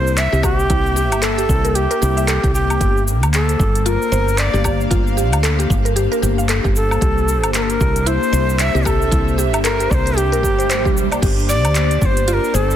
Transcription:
Already playing: fretless electric bass C2, analog synth pad A#3 D4 G4 C5, native american-style wooden flute C5, synth pluck C5
0.07 cabasa
0.17 native american-style wooden flute E5, clap, closed hi-hat, cabasa
0.28 analog synth pad E5
0.32 fretless electric bass C2, synth pluck G4, cabasa
0.43 native american-style wooden flute F#4, synth pluck G4, kick, cabasa, low woodblock
0.57 native american-style wooden flute G4, cabasa
0.70 fretless electric bass C2, synth pluck E4, kick, closed hi-hat, cabasa
0.86 cabasa
0.96 synth pluck G4, cabasa
1.12 fretless electric bass G1, synth pluck E5, closed hi-hat, cabasa, low woodblock
1.22 synth pluck A4, native american-style wooden flute A4, clap, closed hi-hat, cabasa
1.38 synth pluck G4, closed hi-hat, cabasa
1.49 fretless electric bass C2, kick, cabasa
1.64 synth pluck A#4, closed hi-hat, cabasa
1.75 native american-style wooden flute G4, synth pluck G4, closed hi-hat, cabasa
1.91 synth pluck A#4, closed hi-hat, cabasa
2.02 fretless electric bass C2, synth pluck G4, cabasa
2.17 synth pluck E5, closed hi-hat, cabasa
2.28 synth pluck A4, clap, closed hi-hat, cabasa
2.43 fretless electric bass C2, synth pluck G4, kick, closed hi-hat, cabasa
2.54 native american-style wooden flute G4, cabasa
2.70 closed hi-hat, cabasa, low woodblock
2.81 fretless electric bass G1, synth pluck G4, kick, closed hi-hat, cabasa
2.97 analog synth pad D4, cabasa
3.08 analog synth pad C5, cabasa
3.23 fretless electric bass D2, closed hi-hat, cabasa, low woodblock
3.34 native american-style wooden flute A4, clap, closed hi-hat, cabasa
3.49 closed hi-hat, cabasa
3.59 fretless electric bass G1, kick, cabasa
3.75 closed hi-hat, cabasa
3.82 synth pluck F4, analog synth pad G4, native american-style wooden flute A#4
3.86 closed hi-hat, cabasa
3.95 analog synth pad F5
4.02 cabasa
4.12 fretless electric bass G1, synth pluck C5, cabasa
4.28 cabasa
4.38 native american-style wooden flute D5, clap, closed hi-hat, cabasa
4.53 fretless electric bass G1, synth pluck G4, cabasa
4.64 synth pluck G4, kick, cabasa, low woodblock
4.81 cabasa
4.91 fretless electric bass G1, synth pluck F4, kick, closed hi-hat, cabasa
5.07 cabasa
5.17 synth pluck G4, cabasa
5.32 fretless electric bass D2, synth pluck F5, closed hi-hat, cabasa, low woodblock
5.43 synth pluck A4, clap, closed hi-hat, cabasa
5.59 synth pluck G4, closed hi-hat, cabasa
5.70 fretless electric bass G1, kick, cabasa
5.85 synth pluck A#4, closed hi-hat, cabasa
5.96 synth pluck G4, closed hi-hat, cabasa
6.12 synth pluck A#4, cabasa
6.22 fretless electric bass G1, synth pluck G4, cabasa
6.38 synth pluck F5, cabasa
6.49 synth pluck A4, clap, closed hi-hat, cabasa
6.64 fretless electric bass G1, synth pluck G4, kick, cabasa
6.76 native american-style wooden flute A4, cabasa
6.91 cabasa, low woodblock
7.01 fretless electric bass C2, synth pluck G4, kick, closed hi-hat, cabasa
7.18 cabasa
7.29 cabasa
7.44 fretless electric bass G1, closed hi-hat, cabasa, low woodblock
7.54 native american-style wooden flute A#4, clap, closed hi-hat, cabasa
7.62 native american-style wooden flute A4
7.69 native american-style wooden flute A#4, analog synth pad E5, closed hi-hat, cabasa
7.81 fretless electric bass C2, kick, cabasa
7.96 closed hi-hat, cabasa
8.06 synth pluck E4, native american-style wooden flute C5, closed hi-hat, cabasa
8.23 cabasa
8.33 fretless electric bass C2, synth pluck C5, cabasa
8.49 cabasa
8.59 native american-style wooden flute E5, clap, closed hi-hat, cabasa
8.75 fretless electric bass C2, synth pluck G4, cabasa
8.85 synth pluck G4, native american-style wooden flute A4, kick, cabasa, low woodblock
9.02 cabasa
9.12 fretless electric bass C2, synth pluck E4, kick, closed hi-hat, cabasa
9.28 cabasa
9.38 synth pluck G4, cabasa
9.53 fretless electric bass G1, synth pluck E5, closed hi-hat, cabasa, low woodblock
9.64 synth pluck A4, native american-style wooden flute A#4, clap, closed hi-hat, cabasa
9.79 synth pluck G4, closed hi-hat, cabasa
9.91 fretless electric bass C2, native american-style wooden flute C5 D5, kick, cabasa
10.06 synth pluck A#4, closed hi-hat, cabasa
10.17 synth pluck G4, native american-style wooden flute G4, closed hi-hat, swell, cabasa
10.32 synth pluck A#4, closed hi-hat, cabasa
10.43 fretless electric bass G1, synth pluck G4, kick, cabasa
10.59 synth pluck C5, closed hi-hat, cabasa
10.69 synth pluck C5, clap, closed hi-hat, cabasa
10.85 fretless electric bass C2, synth pluck G4, kick, cabasa
10.97 cabasa
11.11 synth pluck D5, closed hi-hat, cabasa, low woodblock
11.22 fretless electric bass G1, synth pluck G4, kick, closed hi-hat, crash, cabasa
11.39 cabasa
11.49 native american-style wooden flute D5, cabasa
11.64 fretless electric bass D2, closed hi-hat, cabasa, low woodblock
11.75 clap, closed hi-hat, cabasa
11.91 closed hi-hat, cabasa
12.02 fretless electric bass G1, native american-style wooden flute C5 D5, kick, cabasa
12.17 closed hi-hat, cabasa
12.28 synth pluck F4, native american-style wooden flute C5, closed hi-hat, cabasa
12.33 native american-style wooden flute A#4
12.44 cabasa
12.54 fretless electric bass G1, native american-style wooden flute A4, synth pluck C5, cabasa
12.71 cabasa

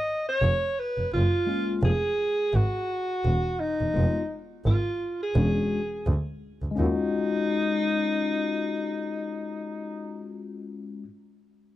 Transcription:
Already playing: alto saxophone D#5
0.29 alto saxophone C#5
0.42 double bass F1
0.79 alto saxophone B4
0.98 double bass F1
1.12 double bass F#1, alto saxophone F4
1.46 tine electric piano G#3 A#3 C#4 F4
1.83 double bass F1, alto saxophone G#4
2.54 double bass G#1, alto saxophone F#4
3.25 double bass E1
3.60 alto saxophone D#4
3.81 double bass E1
3.93 double bass F1, tine electric piano G#3 B3 D#4 F4
4.66 double bass G#1, alto saxophone F4
5.23 alto saxophone G#4
5.35 double bass E1, tine electric piano G#3 C#4 D4 F#4
6.06 double bass D2
6.62 double bass D2
6.71 tine electric piano G#3
6.75 double bass D#2, tine electric piano C#4 F4, alto saxophone D#4
6.83 tine electric piano F#4

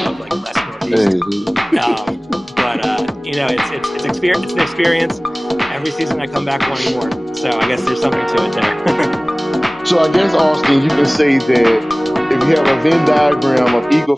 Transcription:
0.06 fm bass G#1, analog synth pad B3 F#4 A#4, ambient pad D#4, kick, closed hi-hat, shaker
0.21 shaker
0.31 fm bass D#1, open hi-hat, high woodblock
0.46 ambient pad G#4, closed hi-hat, shaker
0.56 kick, clap, closed hi-hat, shaker
0.69 ambient pad B3, shaker
0.81 fm bass G#1, kick, open hi-hat
0.97 fm bass G#1, closed hi-hat, shaker
1.06 kick, closed hi-hat, shaker
1.22 fm bass D#1, high woodblock, shaker
1.32 open hi-hat
1.47 fm bass G#1, ambient pad F#5, closed hi-hat, shaker
1.57 kick, clap, closed hi-hat, shaker
1.73 shaker
1.82 open hi-hat
1.97 closed hi-hat, shaker
2.07 fm bass G#1, kick, closed hi-hat, shaker
2.23 shaker
2.33 fm bass D#1, kick, open hi-hat, high woodblock
2.48 closed hi-hat, shaker
2.58 kick, clap, closed hi-hat, shaker
2.73 shaker
2.83 fm bass G#1, open hi-hat
2.98 fm bass G#1, closed hi-hat, shaker
3.08 kick, closed hi-hat, shaker
3.24 fm bass D#1, shaker
3.33 open hi-hat
3.49 fm bass G#1, closed hi-hat, shaker
3.59 kick, clap, closed hi-hat, shaker
3.74 shaker
3.84 open hi-hat, high woodblock
3.99 closed hi-hat, shaker
4.09 fm bass G#1, kick, closed hi-hat, shaker
4.25 shaker
4.34 fm bass D#1, open hi-hat, high woodblock
4.49 closed hi-hat, shaker
4.59 kick, clap, closed hi-hat, shaker
4.75 shaker
4.85 fm bass G#1, kick, open hi-hat
5.00 fm bass G#1, closed hi-hat, shaker
5.10 kick, closed hi-hat, shaker
5.25 fm bass D#1, high woodblock, shaker
5.35 open hi-hat
5.50 fm bass G#1, closed hi-hat, shaker
5.60 kick, clap, closed hi-hat, shaker
5.76 shaker
5.86 open hi-hat
6.01 closed hi-hat, shaker
6.11 fm bass G#1, kick, closed hi-hat, shaker
6.26 shaker
6.36 fm bass D#1, kick, open hi-hat, high woodblock
6.51 closed hi-hat, shaker
6.61 kick, clap, closed hi-hat, shaker
6.77 shaker
6.86 fm bass G#1, open hi-hat
7.01 fm bass G#1, closed hi-hat, shaker
7.11 kick, closed hi-hat, shaker
7.27 fm bass D#1, shaker
7.37 fm bass F#1, open hi-hat
7.52 closed hi-hat, shaker
7.62 kick, clap, closed hi-hat, shaker
7.77 fm bass D#1, shaker
7.87 open hi-hat, high woodblock
8.02 fm bass G#1, closed hi-hat, shaker
8.12 fm bass G#1, synth keys D#3 F#3 A#3 F#4, analog synth pad D#4, muted trumpet A#4, kick, closed hi-hat, shaker
8.28 shaker
8.38 fm bass D#1, open hi-hat, high woodblock
8.48 ambient pad F#4
8.53 muted trumpet G#4, closed hi-hat, shaker
8.63 kick, clap, closed hi-hat, shaker
8.78 shaker
8.88 fm bass G#1, synth keys D#3 F#3 A#3 F#4, muted trumpet A#4, kick, open hi-hat
9.03 fm bass G#1, closed hi-hat, shaker
9.13 kick, closed hi-hat, shaker
9.21 ambient pad A#4
9.28 fm bass D#1, high woodblock, shaker
9.38 open hi-hat
9.54 fm bass G#1, closed hi-hat, shaker
9.64 kick, clap, closed hi-hat, shaker
9.79 muted trumpet F#4, shaker
9.89 open hi-hat
10.04 closed hi-hat, shaker
10.14 fm bass G#1, synth keys D#3 F#3 A#3 F#4, muted trumpet E4, kick, closed hi-hat, shaker
10.30 shaker
10.39 fm bass D#1, muted trumpet A#4, kick, open hi-hat, high woodblock
10.54 closed hi-hat, shaker
10.64 kick, clap, closed hi-hat, shaker
10.80 shaker
10.90 fm bass G#1, synth keys D#3 F#3 A#3 F#4, open hi-hat
11.05 fm bass G#1, closed hi-hat, shaker
11.15 kick, closed hi-hat, shaker
11.30 fm bass D#1, shaker
11.40 open hi-hat
11.55 fm bass G#1, closed hi-hat, shaker
11.65 kick, clap, closed hi-hat, shaker
11.81 shaker
11.91 open hi-hat, high woodblock
12.06 closed hi-hat, shaker
12.16 fm bass G#1, synth keys D#3 F#3 A#3 F#4, muted trumpet F#4, analog synth pad G#4, kick, closed hi-hat, shaker
12.31 shaker
12.41 fm bass D#1, open hi-hat, high woodblock
12.56 muted trumpet D#4, closed hi-hat, shaker
12.66 kick, clap, closed hi-hat, shaker
12.82 shaker
12.91 fm bass G#1, synth keys D#3 F#3 A#3 F#4, muted trumpet F#4, kick, open hi-hat
13.07 fm bass G#1, closed hi-hat, shaker
13.17 kick, closed hi-hat, shaker
13.32 fm bass D#1, high woodblock, shaker
13.42 open hi-hat
13.57 fm bass G#1, closed hi-hat, shaker
13.67 kick, clap, closed hi-hat, shaker
13.82 muted trumpet D#4, shaker
13.92 open hi-hat

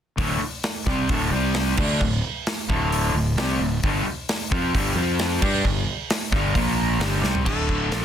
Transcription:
0.17 fingered electric bass D1, overdriven electric guitar D2 A2 D3, kick, open hi-hat
0.40 muted overdriven electric guitar stroke, muted fingered electric bass stroke
0.64 snare, open hi-hat
0.86 fingered electric bass C2, overdriven electric guitar C3 G3 C4, kick, snare
1.09 fingered electric bass D1, overdriven electric guitar D2 A2 D3, kick, open hi-hat
1.31 fingered electric bass C2, overdriven electric guitar C3 G3 C4
1.54 snare, open hi-hat
1.77 fingered electric bass D2, overdriven electric guitar D3 A3 D4, kick, crash
2.00 fingered electric bass D1, overdriven electric guitar D2 A2, kick
2.47 snare, open hi-hat
2.69 fingered electric bass D1, overdriven electric guitar D2 A2 D3, kick
2.92 open hi-hat
3.14 fingered electric bass D1, overdriven electric guitar D2 A2
3.36 fingered electric bass C2, overdriven electric guitar C3 G3 C4, snare, open hi-hat
3.58 fingered electric bass D1, overdriven electric guitar D2 A2
3.83 fingered electric bass G1, overdriven electric guitar G2 D3 G3, kick, open hi-hat
4.05 muted fingered electric bass stroke, muted overdriven electric guitar stroke
4.29 snare, open hi-hat
4.51 fingered electric bass F2, overdriven electric guitar F3 C4 F4, kick
4.74 fingered electric bass G1, overdriven electric guitar G2 D3 G3, kick, open hi-hat
4.95 fingered electric bass F2, overdriven electric guitar F3 C4 F4
5.19 snare, open hi-hat
5.42 fingered electric bass G2, overdriven electric guitar G3 D4 G4, kick, crash
5.64 fingered electric bass G1, overdriven electric guitar G2 D3, kick
6.10 snare, open hi-hat
6.32 fingered electric bass G1, overdriven electric guitar G2 D3 G3, kick, snare
6.54 fingered electric bass A#1, overdriven electric guitar A#2 F3 A#3, kick, open hi-hat
6.99 fingered electric bass G1, overdriven electric guitar G2 D3 G3, snare, open hi-hat
7.22 fingered electric bass C2, overdriven electric guitar C3 G3 C4, snare
7.35 floor tom
7.44 fingered electric bass D1, overdriven electric guitar D2 A2 D3, lead electric guitar A4, kick, crash
7.69 kick
7.90 fingered electric bass A#1, overdriven electric guitar A#2 F3 A#3, snare, open hi-hat

